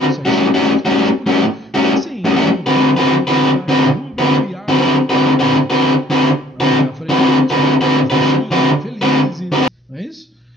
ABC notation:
X:1
M:4/4
L:1/16
Q:"Swing" 1/4=99
K:Dmix
V:1 name="Overdriven electric guitar"
z [A,,G,^CF] z [A,,G,CF] z [A,,G,CF] z2 [A,,G,CF] z2 [A,,G,CF] z2 [A,,G,CF] [A,,G,CF] | z [D,CFB] z [D,CFB] z [D,CFB] z2 [D,CFB] z2 [D,CFB] z2 [D,CFB] [D,CFB] | z [D,CFB] z [D,CFB] z [D,CFB] z2 [D,CFB] z2 [D,CFB] z2 [D,CFB] [D,CFB] | z [D,CFB] z [D,CFB] z [D,CFB] z2 [D,CFB] z2 [D,CFB] z2 [D,CFB] [D,CFB] |]